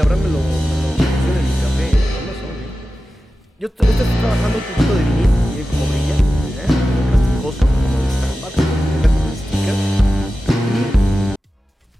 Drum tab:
CC |--------x-------|x---------------|----------------|
HH |o-o-o-o---------|--o-o-o-o-o-o-o-|o-o-o-o-o-o-o-o-|
SD |----o-----------|----o-------o---|----o-------oo--|
BD |o-------o-------|o-----o---o---o-|o-----o---o---o-|